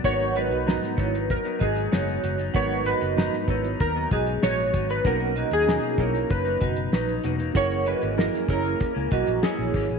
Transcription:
<<
  \new Staff \with { instrumentName = "Vibraphone" } { \time 4/4 \key gis \minor \tempo 4 = 96 <b' fis''>8 <fis' dis''>8. r16 <e' cis''>16 r8. <fis' dis''>16 r16 <fis' cis''>8. r16 | <b' fis''>8 <fis' dis''>8. r16 <e' cis''>16 r8. <fis' dis''>16 r16 <fis' cis''>8. r16 | <ais' fis''>8 <fis' dis''>8. r16 <e' cis''>16 r8. <fis' dis''>16 r16 <dis' b'>8. r16 | <ais' fis''>8 <fis' dis''>8. r16 <e' cis''>16 r8. <fis' dis''>16 r16 <e' cis''>8. r16 | }
  \new Staff \with { instrumentName = "Synth keys" } { \time 4/4 \key gis \minor cis''8 b'4. ais'8 gis'4 r8 | cis''8 b'4. ais'8 gis'8 cis''8. b'16 | ais'8. gis'8. ais'8 b'4. r8 | cis''8 b'8 ais'8 ais'4 fis'8 gis'4 | }
  \new Staff \with { instrumentName = "Reed electric piano" } { \time 4/4 \key gis \minor <b dis' fis' ais'>8. r16 <b dis' fis' ais''>4. r4. | <b dis' fis' ais'>8. r16 <b dis' fis' ais''>4. r4. | <cis' dis' fis' ais'>8. r16 <cis' dis' fis' ais''>4. r4. | <cis' e' gis' ais'>8. r16 <cis' e' gis' ais'>4. r4. | }
  \new Staff \with { instrumentName = "Clean electric guitar" } { \time 4/4 \key gis \minor <gis, fis b dis'>8 <gis, fis b dis'>16 <fis b dis'>16 <gis, fis b dis'>8 <gis, fis b dis'>16 <fis b dis'>8 <fis b dis'>16 <gis, fis b dis'>8 <gis, fis b dis'>8 <gis, fis b dis'>16 <fis b dis'>16 | <gis, fis b dis'>8 <gis, fis b dis'>16 <fis b dis'>16 <gis, fis b dis'>8 <gis, fis b dis'>16 <fis b dis'>8 <fis b dis'>16 <gis, fis b dis'>8 <gis, fis b dis'>8 <gis, fis b dis'>16 <fis b dis'>16 | <b, fis ais dis'>8 <b, fis ais dis'>16 <fis ais dis'>16 <b, fis ais dis'>8 <b, fis ais dis'>16 <fis ais dis'>8 <fis ais dis'>16 <b, fis dis'>8 <fis dis'>8 <b, fis ais dis'>16 <fis ais dis'>16 | <fis, e ais cis'>8 <fis, e ais cis'>16 <e ais cis'>16 <fis, e ais cis'>8 <fis, e ais cis'>16 <e ais cis'>8 <e ais cis'>16 <fis, e ais cis'>8 <fis, e ais cis'>8 <fis, e ais cis'>16 <e ais cis'>16 | }
  \new Staff \with { instrumentName = "Fingered electric bass" } { \clef bass \time 4/4 \key gis \minor gis,,8. b,,8 r16 gis,,8. r16 gis,,8 fis,,8 fis,,8 | gis,,8. fis,,8 r16 gis,,8 dis,8 b,,8 ais,,8 gis,,8 | b,,8. dis,8 r16 b,,8 fis,,8 fis,,8 ais,,8 e,,8 | fis,,8. gis,,8 r16 fis,,8 r16 cis,16 b,,16 ais,,16 r16 ais,,16 gis,,16 ais,,16 | }
  \new DrumStaff \with { instrumentName = "Drums" } \drummode { \time 4/4 <hh bd>16 hh16 hh16 hh16 sn16 <hh sn>16 <hh bd>16 hh16 <hh bd>16 hh16 <hh bd>16 hh16 sn16 hh16 hh16 hh16 | <hh bd>8 hh16 hh16 sn16 sn16 <hh bd>16 hh16 <hh bd>8 <hh bd>16 hh16 sn8 <hh bd>16 hh16 | <hh bd>16 hh16 hh16 hh16 sn8 <hh bd>16 hh16 <hh bd>16 hh16 <hh bd>16 hh16 sn16 hh16 hh16 hh16 | <hh bd>16 hh16 hh16 hh16 sn16 <hh sn>16 <hh bd>16 hh16 <hh bd>8 <hh bd>16 hh16 sn8 <hho bd>16 hh16 | }
>>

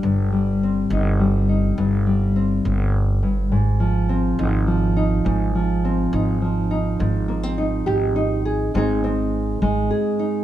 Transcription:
<<
  \new Staff \with { instrumentName = "Nylon-string guitar" } { \time 6/8 \key f \dorian \tempo 4. = 69 << { r4 c'8 ees'4 ees'8 | r4 c'2 | r4 c'8 ees'4 ees'8 | r4 c'8 ees'4 ees'8 |
r8 bes16 c'16 ees'8 g'8 ees'8 aes'8 | <aes c' ees' aes'>8 c'4 ees'8 aes'8 ees'8 | } \\ { g,8 g4. g4 | g,8 g2 g,8 | aes,8 f4. f4 | aes,8 f4. f4 |
aes,2. | aes,4. aes4. | } >> }
  \new Staff \with { instrumentName = "Upright bass" } { \clef bass \time 6/8 \key f \dorian g,,4. g,,4. | g,,4. g,,4. | aes,,4. aes,,4. | aes,,4. aes,,4. |
aes,,4. aes,,4. | aes,,4. aes,,8 r4 | }
>>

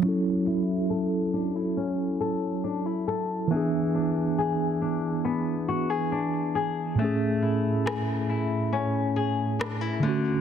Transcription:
<<
  \new Staff \with { instrumentName = "Nylon-string guitar" } { \time 4/4 \key fis \minor \tempo 4 = 69 fis8 e'8 a'8 d'16 e'16 cis'8 a'8 d'16 e'16 a'8 | e8 d'8 gis'8 d'8 b8 fis'16 gis'16 d'8 gis'8 | a8 e'8 gis'8 e'8 cis'8 gis'8 d'16 e'16 d8 | }
  \new Staff \with { instrumentName = "Tine electric piano" } { \time 4/4 \key fis \minor <fis cis' e' a'>1 | <e b d' gis'>1 | <a, a cis' gis'>2.~ <a, a cis' gis'>8 <d a cis' fis'>8 | }
  \new DrumStaff \with { instrumentName = "Drums" } \drummode { \time 4/4 r4 r4 r4 r4 | r4 r4 r4 r4 | r4 ss4 r4 ss4 | }
>>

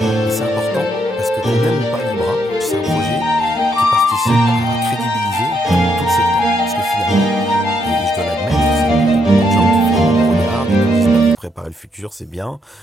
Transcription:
<<
  \new Staff \with { instrumentName = "Flute" } { \time 4/4 \key ees \lydian \tempo 4 = 85 c''8 d''8 c''16 bes'16 c''8 bes'8 d''16 c''16 bes'8 a'16 g'16 | g''8 bes''16 a''16 g''16 d'''8 c'''16 bes''16 a''16 g''8 bes''8 a''16 g''16 | aes''8 bes''8 aes''16 g''16 aes''8 g''8 bes''16 a''16 g''8 f''16 ees''16 | g''8 f''16 ees''16 d''16 a''8 g''16 f''16 ees''16 d''8 c''16 ees''16 d''8 | }
  \new Staff \with { instrumentName = "Violin section" } { \time 4/4 \key ees \lydian c''8 d''8 c''16 bes'16 c''8 bes'8 d''16 c''16 bes'8 a'16 g'16 | g''8 bes''16 a''16 g''16 d'''8 c'''16 bes''16 a''16 g''8 bes''8 a''16 g''16 | aes''8 bes''8 aes''16 g''16 aes''8 g''8 bes''16 a''16 g''8 f''16 ees''16 | g''8 f''16 ees''16 d''16 a''8 g''16 f''16 ees''16 d''8 c''16 ees''16 d''8 | }
  \new Staff \with { instrumentName = "Violin section" } { \time 4/4 \key ees \lydian a'8 bes'8 a'16 g'16 a'8 g'8 bes'16 a'16 g'8 f'16 ees'16 | ees''8 g''16 f''16 ees''16 bes''8 a''16 g''16 f''16 ees''8 g''8 f''16 ees''16 | f''8 g''8 f''16 ees''16 f''8 ees''8 g''16 f''16 ees''8 d''16 c''16 | ees''8 d''16 c''16 bes'16 f''8 ees''16 d''16 c''16 bes'8 g'16 c''16 bes'8 | }
  \new Staff \with { instrumentName = "Harpsichord" } { \time 4/4 \key ees \lydian <a d' fis'>2 <d' g'>2 | <ees' bes'>1 | <bes d' bes'>2 <bes ees' bes'>2 | <bes d' bes'>2 <bes c' g'>2 | }
  \new Staff \with { instrumentName = "Harpsichord" } { \clef bass \time 4/4 \key ees \lydian a,4 r4 bes,4 r4 | ees,4 r4 bes,4 r4 | f,4 r4 g,4 r4 | d,8 ees,8 g,8 f,8 ees,8 f,8 g,8 ees,8 | }
  \new Staff \with { instrumentName = "Viola section" } { \time 4/4 \key ees \lydian r4 fis4 r4 g4 | r4 bes4 r4 bes4 | r4 bes4 r4 bes4 | bes4 bes4 bes4 bes4 | }
  \new Staff \with { instrumentName = "Cello section" } { \clef bass \time 4/4 \key ees \lydian a,4 r4 bes,4 r4 | ees,4 r4 bes,4 r4 | f,4 r4 g,4 r4 | d,8 ees,8 g,8 f,8 ees,8 f,8 g,8 ees,8 | }
>>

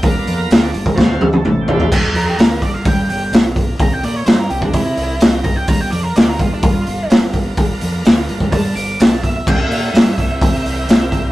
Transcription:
<<
  \new Staff \with { instrumentName = "Lead electric guitar" } { \time 4/4 \key c \major \tempo 4 = 127 r1 | r8 ais'16 g'16 ais'8 d''16 f''16 g''8 g''8 r4 | bes''16 g''16 d''16 cis''16 c''16 bes'16 g'16 d'16 e'4 r8 bes''16 g''16 | ais''16 g''16 d''16 ais'16 d''16 ais'16 f'16 d'16 f'4 r4 |
r2 a''8 d'''8 a''8 e''8 | g''16 e''4~ e''16 e''2~ e''8 | }
  \new Staff \with { instrumentName = "Tonewheel organ" } { \time 4/4 \key c \major << { d''16 d''16 d''16 ais'16 f'16 d'16 d'16 ais16 <c a>2 | \tuplet 3/2 { <c' ees' fis' b'>8 <b d' f' ais'>4~ } <b d' f' ais'>2. | <e' g' bes' dis''>1 | <b d' f' ais'>1~ |
<b d' f' ais'>1 | <c' e' g' bes'>1 | } \\ { <ais b f'>4. r8 <fis c' eis'>8 r4. | <g a b c' d' e' f' g' a' b' c''>8 r2. r8 | r1 | r1 |
r1 | r1 | } >> }
  \new Staff \with { instrumentName = "Fingered electric bass" } { \clef bass \time 4/4 \key c \major g,,8 f,8 d,8 g,,8 d,8 d,8 a,,4 | g,,8 f,8 d,8 g,,8 g,8 g,,8 b,,4 | c,8 bes,8 g,8 c,8 c8 c,8 c,4 | g,,8 f,8 d,8 g,,8 g,8 g,,8 g,,4 |
g,,8 f,8 d,8 g,,8 g,8 g,,8 b,,4 | c,8 bes,8 g,8 c,8 c8 c,8 c,4 | }
  \new DrumStaff \with { instrumentName = "Drums" } \drummode { \time 4/4 <hho bd>8 hho8 <hho sn>8 hho16 bd16 <bd sn>8 tommh16 tommh16 toml8 tomfh16 tomfh16 | <cymc bd>8 hho8 <hho sn>8 <hho bd>8 <hho bd>8 hho8 <hho sn>8 <hho bd>8 | <hho bd>8 hho8 <hho sn>8 hho16 bd16 <hho bd>8 hho8 <hho sn>8 <hho bd>8 | <hho bd>8 hho8 <hho sn>8 <hho bd>8 <hho bd>8 hho8 <hho sn>8 <hho bd>8 |
<hho bd>8 hho8 <hho sn>8 hho16 bd16 <hho bd>8 hho8 <hho sn>8 <hho bd>8 | <cymc bd>8 hho8 <hho sn>8 <hho bd>8 <hho bd>8 hho8 <hho sn>8 <hho bd>8 | }
>>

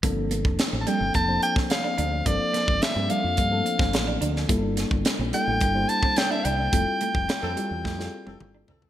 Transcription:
<<
  \new Staff \with { instrumentName = "Soprano saxophone" } { \time 4/4 \key g \dorian \tempo 4 = 108 r4 r16. a''32 g''8 a''8 g''8 f''4 | d''4 e''8 f''2 r8 | r4. g''4 a''8 g''16 e''16 g''8~ | g''2.~ g''8 r8 | }
  \new Staff \with { instrumentName = "Tine electric piano" } { \time 4/4 \key g \dorian <f bes c' d' a'>4~ <f bes c' d' a'>16 r16 <f bes c' d' a'>8 r16 <f bes c' d' c''>4. r16 | <f bes c' d' a'>4~ <f bes c' d' a'>16 r16 <f bes c' d' a'>8 r16 <f a bes c' d' a'>4. r16 | <g bes d' e' a'>4~ <g bes d' e' a'>16 r16 <g bes d' e' a'>8 r16 <g bes d' e' c''>4. r16 | <g c' e' f' a'>4~ <g c' e' f' a'>16 r16 <g c' e' f' g'>8 r16 <g c' e' f' aes' a'>4. r16 | }
  \new Staff \with { instrumentName = "Horn section" } { \time 4/4 \key g \dorian r1 | r1 | r1 | r4 r16 <e c' a'>16 r4 r16 <e c' a'>16 r8 <e c' a'>8 | }
  \new Staff \with { instrumentName = "Clean electric guitar" } { \time 4/4 \key g \dorian bes16 r16 bes16 r8 c'16 g16 r16 bes16 r8 c'16 r16 d'16 d'16 r16 | bes16 r16 bes16 r8 c'16 g16 r16 bes16 r8 c'16 r16 d'16 d'16 r16 | bes16 r16 bes16 r8 c'16 g16 r16 bes16 r8 c'16 r16 d'16 d'16 r16 | a16 r16 a16 r8 c'16 g16 r16 a16 r8 c'16 r16 d'16 d'16 r16 | }
  \new Staff \with { instrumentName = "Fingered electric bass" } { \clef bass \time 4/4 \key g \dorian g,,8. f,,16 r16 a,,16 r16 g,,16 f,,8 r4 d,8 | g,,16 r8 g,,16 r16 g,16 r16 f,16 g,8 r16 g,,16 a,,8 d,8 | g,,8. g,,16 r16 bes,,16 r16 a,,16 g,,8 r4 c,8 | f,,16 r8 f,,16 r16 f,16 r16 e,16 f,8 r16 f,,16 g,,8 c,8 | }
  \new DrumStaff \with { instrumentName = "Drums" } \drummode { \time 4/4 <hh bd>8 hh16 bd16 <hh sn>8 hh8 <hh bd>8 hh16 <bd sn>16 <hh sn>8 hh8 | <hh bd>8 <hh sn>16 bd16 <hh sn>8 hh8 <hh bd>8 hh16 <bd sn>16 <hh sn>8 hh16 sn16 | <hh bd>8 <hh sn>16 bd16 <hh sn>8 hh8 <hh bd>8 hh16 bd16 <hh sn>8 hh8 | <hh bd>8 hh16 bd16 <hh sn>8 hh8 <bd sn>16 sn8 tommh16 toml8 tomfh16 tomfh16 | }
>>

